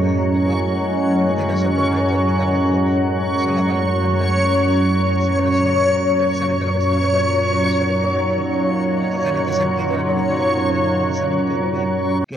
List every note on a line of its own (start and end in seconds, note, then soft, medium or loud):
0.00 12.25 F#2 medium
0.00 5.17 A2 medium
0.00 12.25 F#3 medium
0.00 5.17 G#3 medium
0.00 7.57 C#4 medium
0.00 5.17 F#4 medium
0.00 12.25 C#5 medium
5.16 12.25 A#2 medium
5.67 12.25 F#3 medium
6.99 12.25 F4 medium
7.29 12.25 D#4 medium